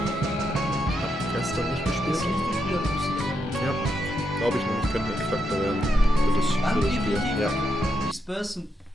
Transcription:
Already playing: C#3 E3 G#3 C#4 E4 G#4 E5
0.05 snare
0.21 C#2 C#3 E3 G#3 C#4, snare, low conga
0.38 snare
0.54 C#2 G#3 C#4 C#5, snare
0.58 E3
0.71 snare, low conga
0.86 E1 E3 G#3 B3 E4 G#4 B4 E5 G#5, kick, crash, high conga
0.91 E4
1.20 B1 B3 E4, closed hi-hat, low conga
1.24 G#3
1.53 E1 E3 G#3 B3, closed hi-hat
1.57 E4
1.85 B1 G#3 B3 E4 D5, kick, snare, closed hi-hat, high conga
2.18 E1 E3 G#3 B3 E4 C#5, closed hi-hat, low conga
2.50 F#1 G#3 B3 E4 D5, closed hi-hat
2.84 G1 G2 D3 G3 B3 D4 G4 B4 D5 G5, kick, closed hi-hat, high conga
3.18 G1 G3 B3 D4 B4, closed hi-hat, low conga
3.50 G1 D3 G3 B3 D4, closed hi-hat
3.55 C#5
3.84 G1 G3 B3 D4 B4, kick, snare, closed hi-hat, high conga
4.17 G1 D3 G3 B3, closed hi-hat, low conga
4.22 D4
4.50 G2 G3 B3 D4 C#5, closed hi-hat
4.82 D2 D3 F#3 A3 D4 F#4 A4 E5 F#5, kick, closed hi-hat, high conga
5.17 A1 F#3 A3 D4, closed hi-hat, low conga
5.50 D2 D3 F#3 A3 D4, closed hi-hat
5.82 A2 F#3 A3 D4 D5, kick, snare, closed hi-hat, high conga
6.15 D2 D3 F#3 A3 D4 C#5, closed hi-hat, low conga
6.48 B1 F#3 A3 D4 D5, closed hi-hat
6.81 C#2 C#3 G#3 C#4 E4 G#4 E5 G#5, kick, closed hi-hat, high conga
6.85 E4
7.15 C#2 G#3 C#4 E4 F#5, closed hi-hat, low conga
7.47 C#2 C#3 G#3 C#4 E4 D5, closed hi-hat
7.81 C#2 G#3 C#4 E4 C#5, kick, snare, high conga
7.99 snare

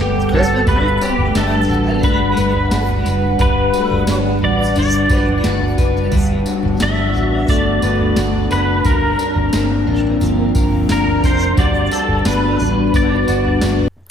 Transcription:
Already playing: G3 A4 B4 F#5
0.00 G1 B3 G4
0.16 floor tom
0.33 G1 F#4 A4, kick
0.67 G1 G3 D4 B4 F#5, kick, floor tom, tambourine
1.01 G4, tambourine
1.18 G1, floor tom
1.35 G1 D4 A4, snare, tambourine
1.69 A1 F#4, floor tom
2.03 G1 D4 B4, kick, floor tom, tambourine
2.37 G1 B4, tambourine
2.55 floor tom
2.71 G1 F#4, snare, tambourine
2.88 floor tom
3.05 F#1 B4, tambourine
3.39 G1 G3 B4, kick, floor tom, tambourine
3.74 F#4, tambourine
3.90 G1, floor tom
4.07 G1 D4, snare, tambourine
4.42 A1 F#4 D5, floor tom
4.76 G1 D4 D5, floor tom, tambourine
5.09 G1 B4, kick, tambourine
5.27 floor tom
5.44 G1 F#4, snare, tambourine
5.61 floor tom
5.78 F#1 B4, kick, tambourine
6.12 G1 G3 B3 F#4 B4, kick, floor tom, tambourine
6.46 F#4, tambourine
6.63 G1, floor tom
6.80 G1 D4 E5, snare, tambourine
7.14 A1 F#4, floor tom
7.48 G1 A3 D5, kick, floor tom, tambourine
7.82 G1 B4, tambourine
8.00 floor tom
8.16 G1 F#4, snare, tambourine
8.33 floor tom
8.51 F#1 B4, tambourine
8.84 G1 G2 A#3 C4 A#4, kick, floor tom, tambourine
9.19 D4, tambourine
9.35 G1, floor tom
9.53 G1 C4, snare, tambourine
9.87 A1 D4, floor tom
10.21 G1 F3, floor tom, tambourine
10.55 G1 A#4, kick, tambourine
10.72 floor tom
10.89 G1 D4 A#4, snare, tambourine
11.06 floor tom
11.23 F1 A#4 C5, kick, tambourine
11.57 G1 G3 F#4 B4 D5, kick, floor tom, tambourine
11.91 D4 A4, tambourine
12.08 G1, floor tom
12.25 G1 B3 B4, snare, tambourine
12.59 A1 D4, floor tom
12.93 G1 B3 D5, kick, floor tom, tambourine
13.28 G1 F#4, tambourine
13.45 floor tom
13.61 G1 D4, snare, tambourine
13.79 floor tom

